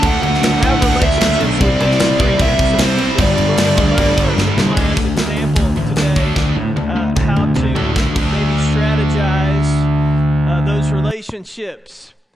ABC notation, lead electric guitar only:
X:1
M:4/4
L:1/8
Q:1/4=151
K:Dmix
V:1 name="Lead electric guitar"
f f4 e2 z | d d2 d e2 c2 | d6 z2 | z8 |
z8 | z8 | z8 |]